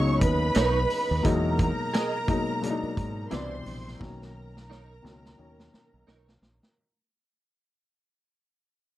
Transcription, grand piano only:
0, 0, Header, 1, 2, 480
1, 0, Start_track
1, 0, Key_signature, 5, "major"
1, 0, Tempo, 688863
1, 870, Time_signature, 4, 2, 24, 8
1, 6252, End_track
2, 0, Start_track
2, 0, Title_t, "Grand piano"
2, 0, Program_c, 0, 0
2, 0, Control_c, 0, 64, 127
2, 0, Note_on_c, 0, 49, 86
2, 0, Note_on_c, 0, 54, 79
2, 0, Note_on_c, 0, 58, 72
2, 0, Note_on_c, 0, 59, 82
2, 0, Note_on_c, 0, 61, 77
2, 0, Note_on_c, 0, 63, 96
2, 518, Note_off_c, 0, 49, 0
2, 521, Note_off_c, 0, 54, 0
2, 522, Note_off_c, 0, 61, 0
2, 526, Note_off_c, 0, 63, 0
2, 527, Note_off_c, 0, 59, 0
2, 854, Note_on_c, 0, 47, 84
2, 859, Note_on_c, 0, 54, 82
2, 866, Note_on_c, 0, 56, 81
2, 870, Note_off_c, 0, 58, 0
2, 870, Note_on_c, 0, 58, 83
2, 875, Note_on_c, 0, 63, 93
2, 880, Control_c, 0, 64, 0
2, 1013, Control_c, 0, 64, 127
2, 1315, Note_off_c, 0, 47, 0
2, 1317, Note_off_c, 0, 54, 0
2, 1321, Note_off_c, 0, 56, 0
2, 1323, Note_off_c, 0, 58, 0
2, 1325, Note_off_c, 0, 63, 0
2, 1583, Note_on_c, 0, 47, 75
2, 1586, Note_on_c, 0, 54, 76
2, 1592, Note_on_c, 0, 56, 73
2, 1596, Note_on_c, 0, 58, 76
2, 1600, Note_on_c, 0, 63, 90
2, 1750, Note_off_c, 0, 47, 0
2, 1752, Note_off_c, 0, 54, 0
2, 1755, Note_off_c, 0, 56, 0
2, 1757, Note_off_c, 0, 58, 0
2, 1759, Note_off_c, 0, 63, 0
2, 1822, Note_on_c, 0, 47, 89
2, 1824, Note_on_c, 0, 54, 82
2, 1828, Note_on_c, 0, 56, 77
2, 1832, Note_on_c, 0, 58, 80
2, 1838, Note_on_c, 0, 62, 80
2, 1883, Note_on_c, 0, 63, 96
2, 1887, Note_off_c, 0, 62, 0
2, 2302, Note_on_c, 0, 48, 97
2, 2305, Note_on_c, 0, 52, 88
2, 2306, Note_off_c, 0, 47, 0
2, 2307, Note_off_c, 0, 54, 0
2, 2309, Note_off_c, 0, 56, 0
2, 2311, Note_off_c, 0, 58, 0
2, 2312, Note_on_c, 0, 55, 86
2, 2316, Note_on_c, 0, 47, 91
2, 2319, Control_c, 0, 64, 0
2, 2320, Note_on_c, 0, 62, 103
2, 2337, Note_off_c, 0, 63, 0
2, 2437, Control_c, 0, 64, 127
2, 2705, Note_off_c, 0, 48, 0
2, 2707, Note_off_c, 0, 52, 0
2, 2711, Note_off_c, 0, 55, 0
2, 2713, Note_off_c, 0, 47, 0
2, 2715, Note_off_c, 0, 62, 0
2, 2781, Note_on_c, 0, 47, 87
2, 2788, Note_on_c, 0, 51, 76
2, 2789, Note_on_c, 0, 54, 75
2, 2795, Note_on_c, 0, 58, 79
2, 2799, Note_on_c, 0, 61, 95
2, 2800, Control_c, 0, 64, 0
2, 2915, Control_c, 0, 64, 127
2, 3239, Note_off_c, 0, 47, 0
2, 3242, Note_off_c, 0, 51, 0
2, 3243, Note_off_c, 0, 54, 0
2, 3246, Note_off_c, 0, 58, 0
2, 3248, Note_off_c, 0, 61, 0
2, 3498, Note_on_c, 0, 47, 77
2, 3502, Note_on_c, 0, 51, 70
2, 3511, Note_on_c, 0, 54, 71
2, 3512, Note_on_c, 0, 58, 68
2, 3517, Note_on_c, 0, 61, 83
2, 3669, Note_off_c, 0, 47, 0
2, 3670, Note_off_c, 0, 51, 0
2, 3675, Note_off_c, 0, 54, 0
2, 3675, Note_off_c, 0, 58, 0
2, 3678, Note_off_c, 0, 61, 0
2, 3740, Note_on_c, 0, 47, 80
2, 3746, Note_on_c, 0, 51, 72
2, 3750, Note_on_c, 0, 54, 74
2, 3755, Note_on_c, 0, 58, 75
2, 3761, Note_on_c, 0, 61, 91
2, 4361, Note_off_c, 0, 47, 0
2, 4365, Note_off_c, 0, 51, 0
2, 4366, Note_off_c, 0, 54, 0
2, 4369, Note_off_c, 0, 58, 0
2, 4372, Note_off_c, 0, 61, 0
2, 4721, Control_c, 0, 64, 0
2, 6252, End_track
0, 0, End_of_file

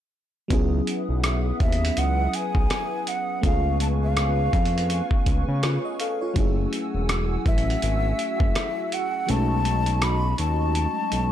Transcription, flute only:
0, 0, Header, 1, 2, 480
1, 0, Start_track
1, 0, Key_signature, 4, "minor"
1, 0, Tempo, 731707
1, 331, Time_signature, 4, 2, 24, 8
1, 7425, End_track
2, 0, Start_track
2, 0, Title_t, "Flute"
2, 0, Program_c, 0, 73
2, 1063, Note_on_c, 0, 76, 84
2, 1302, Note_on_c, 0, 78, 88
2, 1311, Note_off_c, 0, 76, 0
2, 1542, Note_on_c, 0, 80, 96
2, 1552, Note_off_c, 0, 78, 0
2, 2022, Note_on_c, 0, 78, 90
2, 2032, Note_off_c, 0, 80, 0
2, 2257, Note_off_c, 0, 78, 0
2, 2262, Note_on_c, 0, 77, 96
2, 2480, Note_off_c, 0, 77, 0
2, 2502, Note_on_c, 0, 81, 96
2, 2541, Note_off_c, 0, 81, 0
2, 2644, Note_on_c, 0, 77, 94
2, 3571, Note_off_c, 0, 77, 0
2, 4904, Note_on_c, 0, 76, 95
2, 5863, Note_on_c, 0, 78, 88
2, 5873, Note_off_c, 0, 76, 0
2, 6103, Note_on_c, 0, 81, 102
2, 6113, Note_off_c, 0, 78, 0
2, 6583, Note_on_c, 0, 83, 98
2, 6593, Note_off_c, 0, 81, 0
2, 6817, Note_off_c, 0, 83, 0
2, 6822, Note_on_c, 0, 81, 105
2, 7425, Note_off_c, 0, 81, 0
2, 7425, End_track
0, 0, End_of_file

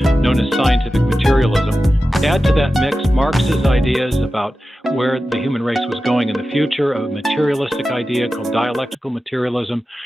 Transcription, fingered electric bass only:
0, 0, Header, 1, 2, 480
1, 0, Start_track
1, 0, Tempo, 600000
1, 37, Time_signature, 4, 2, 24, 8
1, 7158, End_track
2, 0, Start_track
2, 0, Title_t, "Fingered electric bass"
2, 0, Program_c, 0, 33
2, 0, Note_on_c, 0, 37, 112
2, 336, Note_off_c, 0, 37, 0
2, 758, Note_on_c, 0, 35, 95
2, 1087, Note_off_c, 0, 35, 0
2, 1237, Note_on_c, 0, 32, 97
2, 1567, Note_off_c, 0, 32, 0
2, 1617, Note_on_c, 0, 28, 92
2, 1704, Note_off_c, 0, 28, 0
2, 1717, Note_on_c, 0, 30, 105
2, 2256, Note_off_c, 0, 30, 0
2, 2676, Note_on_c, 0, 35, 93
2, 2885, Note_off_c, 0, 35, 0
2, 2917, Note_on_c, 0, 37, 101
2, 3126, Note_off_c, 0, 37, 0
2, 3296, Note_on_c, 0, 30, 92
2, 3383, Note_off_c, 0, 30, 0
2, 7158, End_track
0, 0, End_of_file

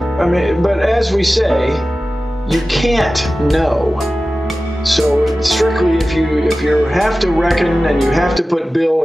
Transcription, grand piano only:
0, 0, Header, 1, 2, 480
1, 0, Start_track
1, 0, Tempo, 1000000
1, 1685, Time_signature, 4, 2, 24, 8
1, 4019, End_track
2, 0, Start_track
2, 0, Title_t, "Grand piano"
2, 0, Program_c, 0, 0
2, 0, Control_c, 0, 64, 127
2, 0, Note_on_c, 0, 49, 58
2, 0, Note_on_c, 0, 59, 58
2, 0, Note_on_c, 0, 63, 53
2, 0, Note_on_c, 0, 69, 72
2, 1, Note_off_c, 0, 69, 0
2, 1, Note_on_c, 0, 69, 68
2, 464, Note_off_c, 0, 49, 0
2, 685, Note_off_c, 0, 59, 0
2, 687, Note_off_c, 0, 63, 0
2, 687, Note_off_c, 0, 69, 0
2, 717, Note_on_c, 0, 59, 68
2, 718, Note_on_c, 0, 63, 61
2, 720, Note_on_c, 0, 69, 80
2, 1435, Note_off_c, 0, 69, 0
2, 1438, Note_on_c, 0, 64, 68
2, 1440, Note_on_c, 0, 66, 66
2, 1441, Note_off_c, 0, 59, 0
2, 1441, Note_off_c, 0, 63, 0
2, 1441, Note_on_c, 0, 49, 62
2, 1442, Note_on_c, 0, 69, 76
2, 1452, Control_c, 0, 64, 0
2, 1531, Control_c, 0, 64, 127
2, 1897, Note_off_c, 0, 64, 0
2, 1898, Note_off_c, 0, 66, 0
2, 1900, Note_off_c, 0, 69, 0
2, 1920, Note_on_c, 0, 64, 67
2, 1922, Note_on_c, 0, 66, 53
2, 1924, Note_on_c, 0, 68, 74
2, 2144, Note_off_c, 0, 49, 0
2, 2606, Note_off_c, 0, 64, 0
2, 2608, Note_off_c, 0, 66, 0
2, 2608, Note_off_c, 0, 68, 0
2, 2642, Note_on_c, 0, 64, 60
2, 2643, Note_on_c, 0, 66, 62
2, 2646, Note_on_c, 0, 69, 83
2, 3555, Note_off_c, 0, 64, 0
2, 3556, Note_off_c, 0, 66, 0
2, 3557, Note_off_c, 0, 69, 0
2, 3604, Note_on_c, 0, 59, 71
2, 3605, Note_on_c, 0, 51, 63
2, 3606, Note_on_c, 0, 44, 67
2, 3606, Note_on_c, 0, 66, 68
2, 3607, Note_on_c, 0, 68, 79
2, 3610, Control_c, 0, 64, 0
2, 3697, Control_c, 0, 64, 127
2, 3833, Note_off_c, 0, 59, 0
2, 3833, Note_off_c, 0, 66, 0
2, 3834, Note_off_c, 0, 68, 0
2, 3843, Note_on_c, 0, 59, 58
2, 3844, Note_on_c, 0, 66, 60
2, 3848, Note_on_c, 0, 68, 69
2, 4019, Note_off_c, 0, 44, 0
2, 4019, Note_off_c, 0, 51, 0
2, 4019, Note_off_c, 0, 59, 0
2, 4019, Note_off_c, 0, 66, 0
2, 4019, Note_off_c, 0, 68, 0
2, 4019, End_track
0, 0, End_of_file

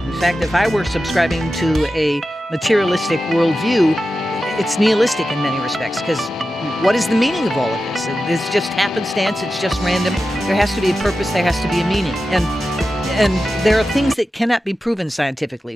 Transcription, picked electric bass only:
0, 0, Header, 1, 2, 480
1, 0, Start_track
1, 0, Tempo, 442804
1, 939, Time_signature, 4, 2, 24, 8
1, 15334, End_track
2, 0, Start_track
2, 0, Title_t, "Picked electric bass"
2, 0, Program_c, 0, 34
2, 0, Note_on_c, 0, 36, 102
2, 407, Note_off_c, 0, 36, 0
2, 460, Note_on_c, 0, 38, 86
2, 888, Note_off_c, 0, 38, 0
2, 934, Note_on_c, 0, 40, 91
2, 1365, Note_off_c, 0, 40, 0
2, 1427, Note_on_c, 0, 40, 93
2, 1853, Note_off_c, 0, 40, 0
2, 10546, Note_on_c, 0, 43, 94
2, 10970, Note_off_c, 0, 43, 0
2, 11025, Note_on_c, 0, 38, 81
2, 11235, Note_off_c, 0, 38, 0
2, 11264, Note_on_c, 0, 43, 78
2, 11474, Note_off_c, 0, 43, 0
2, 11508, Note_on_c, 0, 55, 103
2, 11931, Note_off_c, 0, 55, 0
2, 11980, Note_on_c, 0, 33, 93
2, 12406, Note_off_c, 0, 33, 0
2, 12465, Note_on_c, 0, 38, 100
2, 12889, Note_off_c, 0, 38, 0
2, 12941, Note_on_c, 0, 38, 95
2, 13368, Note_off_c, 0, 38, 0
2, 13422, Note_on_c, 0, 38, 94
2, 13848, Note_off_c, 0, 38, 0
2, 13891, Note_on_c, 0, 38, 89
2, 14108, Note_off_c, 0, 38, 0
2, 14135, Note_on_c, 0, 36, 109
2, 14779, Note_off_c, 0, 36, 0
2, 14856, Note_on_c, 0, 40, 90
2, 15072, Note_off_c, 0, 40, 0
2, 15115, Note_on_c, 0, 36, 93
2, 15316, Note_off_c, 0, 36, 0
2, 15334, End_track
0, 0, End_of_file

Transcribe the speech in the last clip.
In fact, if I were subscribing to a materialistic worldview, it's nihilistic in many respects because what is the meaning of all of this? It's just happenstance. It's just random. There has to be a purpose. There has to be a meaning. And and there are things that cannot be proven scientifically.